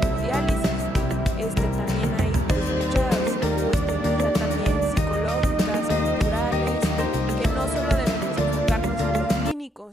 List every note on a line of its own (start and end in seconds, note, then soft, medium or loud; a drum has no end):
0.00 0.25 C2 loud
0.00 0.60 C3 medium
0.00 2.46 C3 medium
0.00 2.46 E3 medium
0.00 0.02 G3 medium
0.00 2.46 G3 medium
0.00 0.21 G3 medium
0.00 2.46 A#3 medium
0.00 0.02 C4 medium
0.00 0.21 C4 medium
0.00 0.12 C4 medium
0.00 2.46 D4 medium
0.00 0.03 E4 medium
0.00 0.21 E4 medium
0.00 0.22 A4 medium
0.00 2.52 C5 medium
0.00 1.89 E5 loud
0.00 kick loud
0.00 closed hi-hat medium
0.00 shaker medium
0.18 shaker soft
0.33 0.56 C2 medium
0.33 0.71 G3 medium
0.33 0.71 C4 medium
0.33 0.71 E4 medium
0.33 0.71 G4 medium
0.33 muted clean electric guitar stroke soft
0.33 closed hi-hat medium
0.33 shaker soft
0.49 0.58 A3 medium
0.49 kick medium
0.49 shaker medium
0.64 0.87 C2 medium
0.64 0.74 G3 medium
0.64 snare loud
0.64 closed hi-hat medium
0.64 shaker medium
0.80 muted clean electric guitar stroke soft
0.80 shaker soft
0.95 1.29 C2 medium
0.95 1.32 G3 medium
0.95 1.33 C4 medium
0.95 1.33 E4 medium
0.95 1.33 G4 medium
0.95 kick medium
0.95 closed hi-hat medium
0.95 shaker soft
1.11 1.20 G3 medium
1.11 shaker soft
1.26 kick medium
1.26 closed hi-hat medium
1.26 shaker medium
1.42 shaker soft
1.56 1.79 C2 loud
1.56 2.13 G3 medium
1.56 1.66 A3 medium
1.56 2.13 C4 medium
1.56 2.13 E4 medium
1.56 2.14 A#4 medium
1.56 kick medium
1.56 closed hi-hat medium
1.56 shaker medium
1.73 shaker soft
1.88 2.10 C2 loud
1.88 muted clean electric guitar stroke soft
1.88 snare medium
1.88 shaker medium
2.03 2.13 A#3 medium
2.03 high tom medium
2.03 shaker medium
2.19 2.41 C2 medium
2.19 2.28 C4 medium
2.19 mid tom medium
2.19 shaker soft
2.34 floor tom medium
2.34 shaker medium
2.49 3.23 D#2 medium
2.49 3.39 D#3 medium
2.49 7.41 G3 medium
2.49 3.06 A#3 medium
2.49 9.51 A#3 medium
2.49 3.06 D#4 medium
2.49 2.59 D#4 medium
2.49 7.41 D#4 medium
2.49 9.51 F4 medium
2.49 7.41 G4 medium
2.49 3.06 G4 medium
2.49 3.44 C5 loud
2.49 3.06 D5 medium
2.49 kick loud
2.49 crash medium
2.49 shaker medium
2.65 shaker soft
2.80 muted clean electric guitar stroke soft
2.80 closed hi-hat medium
2.96 3.05 C4 medium
2.96 kick medium
2.96 shaker medium
3.11 muted clean electric guitar stroke soft
3.11 snare loud
3.11 closed hi-hat medium
3.11 tambourine medium
3.11 shaker medium
3.27 3.36 A#3 medium
3.27 shaker soft
3.42 3.65 D#2 medium
3.42 3.51 A3 medium
3.42 3.80 A#3 medium
3.42 3.80 D#4 medium
3.42 3.80 G4 medium
3.42 3.73 A#4 medium
3.42 3.80 D5 medium
3.42 closed hi-hat medium
3.58 closed hi-hat soft
3.58 shaker soft
3.73 3.96 D#2 loud
3.73 4.62 D5 loud
3.73 kick loud
3.73 closed hi-hat medium
3.73 shaker medium
3.89 3.98 A#3 medium
3.89 shaker soft
4.04 4.27 D#2 loud
4.04 4.32 A#3 medium
4.04 4.32 D#4 medium
4.04 4.33 G4 medium
4.04 4.33 D5 medium
4.04 muted clean electric guitar stroke soft
4.04 closed hi-hat medium
4.20 4.29 C4 medium
4.20 shaker soft
4.35 4.58 D#2 loud
4.35 snare loud
4.35 closed hi-hat medium
4.35 tambourine medium
4.35 shaker medium
4.50 4.79 A#3 medium
4.50 4.79 D#4 medium
4.50 4.79 G4 medium
4.50 4.79 D5 medium
4.50 closed hi-hat medium
4.50 shaker medium
4.66 4.88 D2 medium
4.66 4.75 D#4 medium
4.66 4.99 D5 loud
4.66 kick medium
4.66 closed hi-hat medium
4.66 shaker soft
4.82 shaker soft
4.97 5.71 D#2 loud
4.97 5.86 D#3 medium
4.97 5.53 A#3 medium
4.97 5.06 D#4 medium
4.97 5.53 D#4 medium
4.97 5.54 G4 medium
4.97 5.28 D#5 loud
4.97 5.54 D#5 medium
4.97 kick loud
4.97 closed hi-hat medium
4.97 shaker medium
5.13 shaker soft
5.28 7.10 D#5 loud
5.28 muted clean electric guitar stroke soft
5.28 closed hi-hat medium
5.43 5.53 C4 medium
5.43 kick medium
5.43 shaker medium
5.59 muted clean electric guitar stroke soft
5.59 snare loud
5.59 closed hi-hat medium
5.59 tambourine medium
5.59 shaker medium
5.74 5.83 A#3 medium
5.74 shaker soft
5.89 6.12 D#2 loud
5.89 5.99 A3 medium
5.89 6.27 A#3 medium
5.89 6.27 D#4 medium
5.89 6.28 G4 medium
5.89 6.19 C5 loud
5.89 6.28 D#5 medium
5.89 closed hi-hat medium
6.05 shaker soft
6.21 6.43 D#2 loud
6.21 6.30 G3 medium
6.21 6.52 A#4 loud
6.21 kick loud
6.21 closed hi-hat medium
6.21 shaker medium
6.36 shaker soft
6.51 6.74 D#2 loud
6.51 6.80 A#3 medium
6.51 6.80 D#4 medium
6.51 6.80 G4 medium
6.51 6.80 D#5 medium
6.51 muted clean electric guitar stroke soft
6.51 closed hi-hat medium
6.67 6.76 C4 medium
6.67 shaker soft
6.82 7.05 D#2 loud
6.82 6.92 A#3 medium
6.82 7.26 G4 medium
6.82 snare loud
6.82 closed hi-hat medium
6.82 tambourine medium
6.82 shaker medium
6.98 7.26 A#3 medium
6.98 7.26 D#4 medium
6.98 7.26 G4 medium
6.98 7.27 C5 loud
6.98 closed hi-hat medium
6.98 shaker medium
7.13 7.36 C2 medium
7.13 muted clean electric guitar stroke soft
7.13 closed hi-hat medium
7.13 shaker soft
7.29 7.38 A3 medium
7.29 shaker medium
7.44 8.18 D2 loud
7.44 8.33 D3 medium
7.44 9.51 D3 medium
7.44 8.01 A#3 medium
7.44 7.54 A#3 medium
7.44 9.51 A#3 medium
7.44 9.51 C4 medium
7.44 9.51 D4 medium
7.44 8.01 F4 medium
7.44 9.51 F4 medium
7.44 8.01 A4 medium
7.44 8.01 D5 medium
7.44 8.39 E5 medium
7.44 9.51 A5 medium
7.44 kick loud
7.44 closed hi-hat medium
7.44 shaker medium
7.60 shaker soft
7.76 muted clean electric guitar stroke soft
7.76 closed hi-hat medium
7.91 8.00 A3 medium
7.91 kick medium
7.91 shaker medium
8.06 muted clean electric guitar stroke soft
8.06 snare loud
8.06 closed hi-hat medium
8.06 tambourine medium
8.06 shaker medium
8.22 8.31 G3 medium
8.22 shaker soft
8.37 8.60 D2 loud
8.37 8.47 F3 medium
8.37 8.75 A#3 medium
8.37 8.75 F4 medium
8.37 8.75 A4 medium
8.37 8.70 D5 medium
8.37 8.75 D5 medium
8.37 closed hi-hat loud
8.53 closed hi-hat medium
8.53 shaker soft
8.68 8.91 D2 loud
8.68 9.51 F5 loud
8.68 kick loud
8.68 closed hi-hat medium
8.68 shaker medium
8.83 8.93 G3 medium
8.83 shaker soft
8.98 9.22 D2 loud
8.98 9.27 A#3 medium
8.98 9.27 F4 medium
8.98 9.27 A4 medium
8.98 9.28 D5 medium
8.98 muted clean electric guitar stroke soft
8.98 closed hi-hat medium
9.15 9.24 A3 medium
9.15 shaker soft
9.30 9.51 D2 loud
9.30 snare loud
9.30 closed hi-hat medium
9.30 tambourine medium
9.30 shaker medium
9.45 9.51 A#3 medium
9.45 9.51 F4 medium
9.45 9.51 A4 medium
9.45 9.51 D5 medium
9.45 closed hi-hat medium
9.45 shaker medium